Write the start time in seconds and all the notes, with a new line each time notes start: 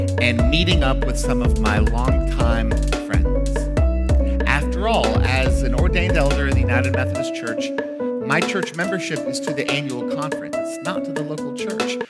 Already playing: F#2 C#4 C#5
0.08 closed hi-hat
0.18 D4 D5, cross-stick
0.39 F#1 E4 E5, kick, closed hi-hat
0.60 A2
0.71 F#1 D4 D5, kick, closed hi-hat
0.81 C#4 C#5
1.02 D4 D5, cross-stick
1.24 B3 B4
1.45 F#1 A3 A4, kick
1.56 closed hi-hat
1.66 F#2 B3 B4, snare, closed hi-hat
1.77 F#1, kick
1.87 cross-stick, closed hi-hat
1.98 A1, closed hi-hat
2.05 G1 E4 E5, kick, closed hi-hat
2.12 closed hi-hat
2.29 F#1
2.40 G1 D4 D5, kick, closed hi-hat
2.50 C#4 C#5
2.61 A1
2.71 G1 D4 D5, cross-stick, closed hi-hat
2.77 closed hi-hat
2.83 closed hi-hat
2.88 closed hi-hat
2.92 D4 D5, snare, closed hi-hat
3.14 G1, kick, closed hi-hat
3.25 B3 B4
3.35 C#4 C#5
3.46 closed hi-hat
3.56 D4 D5, cross-stick
3.77 B1 E4 E5, kick, closed hi-hat
4.09 B1 D4 D5, kick, closed hi-hat
4.20 C#4 C#5
4.40 D4 D5, cross-stick
4.62 B3 B4
4.83 A1 A3 A4
4.94 closed hi-hat
4.99 B1
5.04 B3 B4, snare, closed hi-hat
5.15 F#2, kick
5.25 cross-stick, open hi-hat
5.36 A1, closed hi-hat
5.43 F#1 C#4 C#5, kick, closed hi-hat
5.50 closed hi-hat
5.78 F#1 B3 B4, kick, closed hi-hat
5.88 A3 A4
5.99 A2
6.09 F#1 C#4 C#5, cross-stick, closed hi-hat
6.15 closed hi-hat
6.21 closed hi-hat
6.26 closed hi-hat
6.30 C#2 C#4 C#5, snare, closed hi-hat
6.52 F#2, kick, closed hi-hat
6.63 B3 B4
6.73 C#4 C#5
6.84 closed hi-hat
6.94 D4 D5, cross-stick
7.15 E4 E5, closed hi-hat
7.47 D4 D5, closed hi-hat
7.57 C#4 C#5
7.78 D4 D5, cross-stick
8.00 B3 B4
8.21 A3 A4
8.32 closed hi-hat
8.42 B3 B4, snare, closed hi-hat
8.63 cross-stick, closed hi-hat
8.74 closed hi-hat
8.81 E5, closed hi-hat
8.84 E4, closed hi-hat
8.88 closed hi-hat
9.16 D4 D5, closed hi-hat
9.26 C#4 C#5
9.47 D4 D5, cross-stick, closed hi-hat
9.69 D4 D5, snare, closed hi-hat
9.90 closed hi-hat
10.01 B3 B4
10.11 C#4 C#5
10.22 closed hi-hat
10.32 D4 D5, cross-stick, closed hi-hat
10.53 E4 E5, closed hi-hat
10.85 D4 D5, closed hi-hat
10.95 C#4 C#5
11.16 D4 D5, cross-stick, closed hi-hat
11.38 B3 B4, closed hi-hat
11.59 A3 A4, closed hi-hat
11.70 closed hi-hat
11.80 B3 B4, snare
12.01 cross-stick